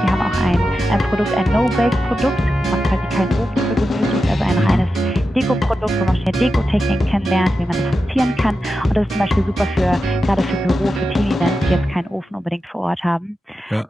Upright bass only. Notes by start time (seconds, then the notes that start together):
0.08 G#1
0.33 F1
0.54 F#1
0.79 G#1
1.00 A#1
1.46 C#2
1.92 A#1
2.18 B1
2.38 C#2
2.65 B1
2.85 A#1
3.31 G#1
3.77 B1
4.03 B1
4.23 C#2
4.49 G#2
4.69 F2
5.16 D#2
5.41 C#2
5.62 A#1
5.87 G#1
6.08 A#1
6.33 B1
6.54 C#2
7.00 F2
7.47 A#1
7.72 C#2
7.93 D#2
8.18 C#2
8.39 B1
8.85 A#1
9.31 F2
9.57 D#2
9.77 F#1
10.03 G#1
10.23 A#1
10.70 C#2
11.15 A#1
11.41 B1
11.62 C#2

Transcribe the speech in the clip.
Wir haben auch ein, ein Produkt, ein No-Bake-Produkt, wo man quasi keinen Ofen für benötigt, also ein mhm. reines Deko-Produkt, wo man schnell Deko-Techniken kennenlernt, wie man das zieren kann. Und das ist zum Beispiel super für gerade für Büro, für Team-Events, die jetzt keinen Ofen unbedingt vor Ort haben. Ja.